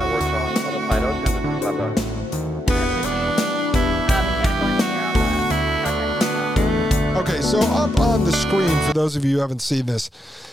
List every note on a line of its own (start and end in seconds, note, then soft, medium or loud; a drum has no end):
0.00 0.12 D2 loud
0.00 0.87 D3 medium
0.00 2.65 D3 medium
0.00 2.65 A3 medium
0.00 2.65 C4 medium
0.00 0.87 D4 medium
0.00 2.65 E4 medium
0.00 0.88 F#4 medium
0.00 1.93 F#4 loud
0.00 0.88 A4 medium
0.00 0.88 C5 medium
0.00 2.64 F#5 medium
0.21 0.47 D2 loud
0.21 closed hi-hat medium
0.56 snare loud
0.56 closed hi-hat medium
0.91 1.18 D2 medium
0.91 kick medium
0.91 closed hi-hat medium
1.26 1.34 D3 soft
1.26 kick medium
1.26 closed hi-hat medium
1.44 1.57 D3 loud
1.61 2.38 D4 medium
1.61 2.38 F#4 medium
1.61 2.38 A4 medium
1.61 2.39 C5 medium
1.61 closed hi-hat medium
1.79 1.93 A2 medium
1.97 2.24 A1 loud
1.97 snare loud
1.97 closed hi-hat medium
2.32 2.59 D#2 medium
2.32 closed hi-hat medium
2.67 2.94 E1 loud
2.67 3.69 E3 medium
2.67 5.12 E3 medium
2.67 5.12 G3 loud
2.67 3.44 B3 medium
2.67 5.12 B3 medium
2.67 3.06 B3 medium
2.67 3.44 D4 medium
2.67 5.12 D4 medium
2.67 3.44 E4 medium
2.67 3.44 G4 medium
2.67 3.45 B4 medium
2.67 5.12 F#5 medium
2.67 kick loud
2.67 crash loud
3.03 3.30 E1 loud
3.03 3.75 D4 loud
3.03 closed hi-hat medium
3.38 snare loud
3.38 closed hi-hat loud
3.38 tambourine medium
3.73 4.00 E1 medium
3.73 4.37 B3 medium
3.73 4.38 D4 medium
3.73 4.38 E4 medium
3.73 4.07 E4 loud
3.73 4.38 G4 medium
3.73 4.38 B4 medium
3.73 kick medium
3.73 closed hi-hat medium
4.09 4.46 B1 loud
4.09 4.47 E4 loud
4.09 kick loud
4.09 closed hi-hat loud
4.44 4.71 G1 medium
4.44 4.82 G4 loud
4.44 kick loud
4.44 closed hi-hat medium
4.61 5.15 G3 medium
4.61 5.14 B3 medium
4.61 5.14 D4 medium
4.61 5.15 E4 medium
4.61 5.15 B4 medium
4.79 5.52 F#4 loud
4.79 snare loud
4.79 closed hi-hat medium
4.79 tambourine medium
5.15 5.42 D2 loud
5.15 6.17 D3 medium
5.15 7.95 D3 medium
5.15 6.28 A3 medium
5.15 6.28 B3 medium
5.15 6.28 D4 medium
5.15 7.95 D4 medium
5.15 6.28 F#4 medium
5.15 8.92 F#4 medium
5.15 7.95 A4 medium
5.15 6.28 A4 medium
5.15 7.95 B4 loud
5.15 kick loud
5.15 open hi-hat medium
5.50 5.77 D2 loud
5.50 5.86 E4 loud
5.50 closed hi-hat medium
5.85 6.12 D2 loud
5.85 6.22 D4 loud
5.85 closed hi-hat medium
6.21 6.56 B3 loud
6.21 snare loud
6.21 closed hi-hat loud
6.21 tambourine medium
6.56 6.83 E2 loud
6.56 7.20 A3 medium
6.56 7.23 A3 medium
6.56 7.20 B3 medium
6.56 7.20 D4 medium
6.56 7.20 F#4 medium
6.56 7.20 A4 medium
6.56 kick medium
6.56 closed hi-hat medium
6.91 7.18 D2 loud
6.91 kick loud
6.91 closed hi-hat loud
7.26 7.53 D2 loud
7.26 closed hi-hat medium
7.43 7.96 A3 medium
7.43 7.97 B3 medium
7.43 7.96 D4 medium
7.43 7.96 F#4 medium
7.43 7.97 A4 loud
7.61 7.88 E2 loud
7.61 snare loud
7.61 closed hi-hat loud
7.61 tambourine medium
7.97 8.50 D2 loud
7.97 8.92 D3 medium
7.97 8.92 A3 loud
7.97 8.92 A3 medium
7.97 8.92 C4 medium
7.97 8.92 D4 loud
7.97 8.92 E4 medium
7.97 8.92 F#4 medium
7.97 8.92 A4 loud
7.97 kick loud
7.97 open hi-hat medium
8.32 8.69 D4 loud
8.32 closed hi-hat medium
8.68 8.92 D2 loud
8.68 8.92 F#4 loud
8.68 closed hi-hat medium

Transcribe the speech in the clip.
I work on Autopilot and the Tesla bot. And I'm Lizzie, a mechanical engineer on the project as well. Okay, so up on the screen, for those of you who haven't seen this,